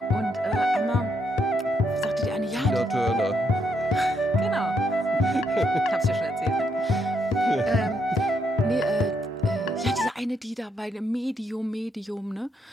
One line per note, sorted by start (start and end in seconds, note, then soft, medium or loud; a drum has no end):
0.00 0.12 E5 medium
0.10 0.92 G1 medium
0.10 0.93 G2 medium
0.10 0.21 F#5 medium
0.10 bodhran medium
0.22 0.33 F#5 medium
0.34 0.54 E5 medium
0.52 0.94 B3 soft
0.52 0.94 D4 soft
0.52 0.94 G4 medium
0.52 0.78 F#5 loud
0.52 0.57 A5 loud
0.52 bodhran medium
0.76 0.95 D5 medium
0.94 1.76 C2 medium
0.94 1.78 C3 medium
0.94 1.01 F#5 medium
0.94 bodhran medium
1.00 1.22 E5 medium
1.20 1.41 F#5 medium
1.38 1.79 C4 medium
1.38 1.79 E4 medium
1.38 1.79 G4 medium
1.38 1.54 G5 loud
1.38 bodhran loud
1.52 1.62 E5 medium
1.63 1.80 E5 medium
1.80 2.61 D2 medium
1.80 2.62 D3 medium
1.80 2.43 D5 medium
1.80 bodhran medium
2.03 bodhran medium
2.22 2.64 A3 soft
2.22 2.64 D4 soft
2.22 2.64 F#4 soft
2.22 bodhran medium
2.65 3.46 G1 medium
2.65 3.47 G2 medium
2.65 2.71 F#5 medium
2.65 bodhran medium
2.70 2.87 E5 loud
2.89 3.09 F#5 loud
3.06 3.48 B3 medium
3.06 3.48 E4 soft
3.06 3.49 G4 medium
3.06 3.21 G5 loud
3.06 bodhran medium
3.19 3.30 E5 loud
3.30 3.52 E5 medium
3.49 4.30 D1 medium
3.49 4.32 D2 medium
3.49 3.61 F#5 loud
3.49 bodhran medium
3.62 3.75 F#5 medium
3.73 3.93 E5 loud
3.91 4.33 A3 medium
3.91 4.33 D4 soft
3.91 4.33 F#4 medium
3.91 4.15 F#5 loud
3.91 bodhran medium
4.17 4.37 D5 medium
4.34 5.15 G1 medium
4.34 5.17 G2 medium
4.34 4.60 E5 medium
4.34 bodhran medium
4.59 4.79 F#5 loud
4.77 5.18 B3 soft
4.77 5.18 D4 medium
4.77 5.18 G4 medium
4.77 4.89 G5 loud
4.77 bodhran medium
4.91 5.01 E5 medium
5.03 5.20 E5 medium
5.20 6.01 C2 medium
5.20 6.02 C3 medium
5.20 5.32 F#5 loud
5.20 bodhran medium
5.34 5.44 F#5 medium
5.43 5.65 E5 loud
5.43 bodhran medium
5.62 6.03 C4 medium
5.62 6.04 E4 soft
5.62 6.04 G4 medium
5.62 5.90 F#5 loud
5.62 bodhran medium
5.86 6.05 E5 medium
5.86 bodhran medium
6.04 6.86 G1 medium
6.04 6.87 G2 medium
6.04 6.31 E5 medium
6.04 bodhran loud
6.30 6.50 F#5 medium
6.47 6.88 C4 medium
6.47 6.88 E4 medium
6.47 6.88 G4 medium
6.47 6.61 G5 loud
6.47 bodhran medium
6.59 6.70 E5 medium
6.72 6.93 E5 medium
6.89 7.70 G1 medium
6.89 7.72 G2 medium
6.89 7.02 F#5 loud
6.89 bodhran medium
7.04 7.16 F#5 medium
7.15 7.32 E5 medium
7.31 7.73 B3 medium
7.31 7.73 D4 soft
7.31 7.73 G4 medium
7.31 7.55 F#5 loud
7.31 bodhran medium
7.57 7.76 D5 medium
7.74 8.54 C2 medium
7.74 8.56 C3 medium
7.74 7.83 E5 medium
7.74 bodhran medium
7.81 7.89 F#5 medium
7.88 7.94 E5 medium
7.92 8.01 G5 medium
7.99 8.17 F#5 medium
8.16 8.57 C4 medium
8.16 8.57 E4 soft
8.16 8.58 G4 medium
8.16 8.30 G5 loud
8.16 bodhran medium
8.29 8.40 E5 medium
8.42 8.62 E5 medium
8.58 9.39 D2 medium
8.58 9.40 D3 medium
8.58 9.22 D5 medium
8.58 bodhran medium
8.82 bodhran medium
9.00 9.42 A3 medium
9.00 9.42 D4 soft
9.00 9.42 F#4 medium
9.00 bodhran medium
9.43 10.08 G1 medium
9.43 9.85 G2 medium
9.43 9.57 E5 medium
9.43 bodhran medium
9.56 9.78 D5 medium
9.66 10.00 B3 soft
9.66 10.00 E4 soft
9.66 10.00 G4 medium
9.66 bodhran medium
9.77 9.85 F5 medium
9.85 10.08 D2 medium
9.85 9.96 G5 loud
9.85 bodhran medium
9.97 10.02 B5 loud
10.01 10.08 A5 loud